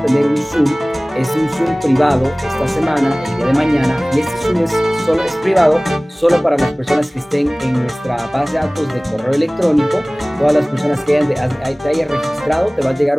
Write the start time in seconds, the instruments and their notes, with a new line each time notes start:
Already playing: upright bass A2, grand piano E3 E4 E5
0.07 horn section A3 A4, high conga, low agogo, maracas
0.22 grand piano A3 A4 C#5, high conga, low agogo, maracas
0.36 high conga, low agogo, maracas
0.51 upright bass E2, grand piano E3 E4 E5, horn section B3 B4, high conga, maracas
0.66 horn section A3 A4, high conga, low conga, low agogo, maracas
0.80 grand piano E3 E4 E5, high conga, low conga, maracas
0.94 upright bass D2, horn section G#3 G#4, high conga, low timbale, low agogo, maracas
1.08 horn section F#3 F#4, grand piano A3 A4 D5, maracas
1.23 grand piano F#3 F#4 F#5, horn section A3 A4, high conga, low agogo, maracas
1.38 high conga, maracas
1.52 horn section F#3 F#4, grand piano A3 A4 D5, high conga, low agogo, maracas
1.66 upright bass A1, grand piano F#3 F#4 F#5, high conga, low agogo, maracas
1.80 horn section F#3 F#4, high conga, low agogo, maracas
1.95 upright bass G1, grand piano A3 A4 D5, high conga, low agogo, maracas
2.10 upright bass F1, high conga, low timbale, maracas
2.24 grand piano F3 F4 F5, high conga, low agogo, maracas
2.38 horn section G3, high conga, low agogo, claves, maracas
2.43 horn section G4
2.53 grand piano A3 A4 C5, high conga, low agogo, maracas
2.68 high conga, low agogo, maracas
2.82 upright bass C2, grand piano F3 F4 F5, horn section A#3 A#4, high conga, maracas
2.96 horn section A3, high conga, low conga, low agogo, claves, maracas
3.01 horn section A4
3.11 grand piano F3 F4 F5, high conga, low conga, maracas
3.25 upright bass A#1, high conga, low agogo, claves, maracas
3.40 horn section G3 G4, grand piano A#3 A#4 D5, high conga, maracas
3.54 grand piano F3 F4 F5, horn section A#3 A#4, high conga, low agogo, maracas
3.69 high conga, maracas
3.83 grand piano A#3 A#4 D5, high conga, low agogo, claves, maracas
3.97 upright bass F2, grand piano F3 F4 F5, horn section C4, high conga, low agogo, maracas
4.02 horn section C5
4.12 horn section A#3 A#4, high conga, low agogo, maracas
4.26 upright bass A#1, grand piano A#3 A#4 D5, high conga, low agogo, claves, maracas
4.41 upright bass A1, horn section A3 A4, high conga, low timbale, maracas
4.55 grand piano E3 E4 E5, high conga, low agogo, maracas
4.69 horn section A3 A4, high conga, low agogo, claves, maracas
4.84 grand piano G3 G4 A4, high conga, low agogo, maracas
4.98 high conga, low agogo, maracas
5.13 upright bass E2, grand piano E3 E4 E5, horn section B3, high conga, maracas
5.17 horn section B4
5.27 horn section A3 A4, high conga, low conga, low agogo, claves, maracas
5.42 grand piano E3 E4 E5, high conga, low conga, maracas
5.56 upright bass D2, horn section A3 A4, high conga, low agogo, claves, maracas
5.71 grand piano G3 G4 A4, horn section G3 G4, high conga, maracas
5.85 upright bass D2, horn section A3 D4 G4, grand piano D4 G4 A4, high conga, high timbale, claves, maracas
6.29 upright bass D2, horn section A3 D4 G4, grand piano D4 G4 A4, high conga, high timbale, claves, maracas
6.58 upright bass D2, horn section A3 D4 F#4, grand piano D4 F#4 A4, high conga, high timbale, claves, maracas
6.87 upright bass D2, horn section A3 D4 F#4, grand piano D4 F#4 A4, high conga, high timbale, claves, maracas
7.02 high conga, high timbale, claves, maracas
7.17 grand piano G3 G4 G5, high conga, maracas
7.31 high conga, high timbale, maracas
7.44 upright bass D2, grand piano A#3 A#4 D5, horn section A#3, high conga, maracas
7.49 horn section A#4
7.60 horn section A#3 A#4, high conga, low conga, high timbale, claves, maracas
7.74 horn section A3 A4, grand piano A#3 A#4 D5, high conga, low conga, high timbale, maracas
7.88 upright bass C2, grand piano G3 G4 G5, horn section G3 G4, high conga, high timbale, claves, maracas
8.04 high conga, maracas
8.18 grand piano G3 G4 G5, horn section G3 G4, high conga, high timbale, maracas
8.33 horn section D4 D5, high conga, maracas
8.46 grand piano C4 C5 D#5, horn section D#4 D#5, high conga, high timbale, claves, maracas
8.61 upright bass G2, horn section D4 D5, high conga, maracas
8.75 grand piano G3 G4 G5, horn section C4 C5, high conga, high timbale, maracas
8.89 upright bass G2, grand piano C4 C5 D#5, high conga, high timbale, claves, maracas
9.04 upright bass A2, high conga, maracas
9.18 grand piano A3 A4 C#5, high conga, high timbale, maracas
9.33 high conga, high timbale, claves, maracas
9.48 grand piano E3 E4 E5, high conga, maracas
9.62 high conga, high timbale, maracas
9.76 upright bass A2, grand piano A3 A4 C#5, horn section A3 A4, high conga, maracas
9.91 high conga, low conga, high timbale, claves, maracas
10.05 horn section G#3 G#4, grand piano A3 A4 C#5, high conga, low conga, high timbale, maracas
10.19 upright bass D2, grand piano E3 E4 E5, horn section F#3 F#4, high conga, high timbale, claves, maracas
10.34 horn section F#3 F#4, high conga, maracas
10.48 grand piano D3 D4 D5, horn section F#3 F#4, high conga, high timbale, maracas
10.63 horn section A3 A4, high conga, maracas
10.77 grand piano F#3 F#4 A4, horn section A3, high conga, high timbale, claves, maracas
10.81 horn section A4
10.92 upright bass A1, high conga, maracas
10.97 horn section G3 G4
11.06 grand piano D3 D4 D5, horn section F#3 F#4, high conga, high timbale, maracas
11.21 upright bass A1, grand piano F#3 F#4 A4, low conga, high timbale, claves, maracas
11.35 upright bass G1, low conga, low timbale, maracas
11.50 grand piano A#3 A#4 D5, low conga, high timbale, maracas
11.65 high conga, high timbale, claves, maracas
11.79 grand piano G3 G4 G5, high conga, maracas
11.94 high conga, high timbale, maracas
12.08 upright bass D2, grand piano A#3 A#4 D5, horn section D4 D5, high conga, maracas
12.23 high conga, low conga, high timbale, claves, maracas
12.37 grand piano A#3 A#4 D5, horn section C4 C5, high conga, low conga, high timbale, maracas
12.52 upright bass D#2, grand piano G3 G4 G5, horn section A#3 A#4, high conga, high timbale, claves, maracas
12.67 maracas
12.81 grand piano F3 F4 F5, high conga, high timbale, maracas
12.96 high conga, maracas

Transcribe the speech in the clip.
tener un Zoom es un Zoom privado esta semana, el día de mañana, y este Zoom es, solo, es privado solo para las personas que estén en nuestra base de datos de correo electrónico. Todas las personas que hayan, te hayan registrado, te va a llegar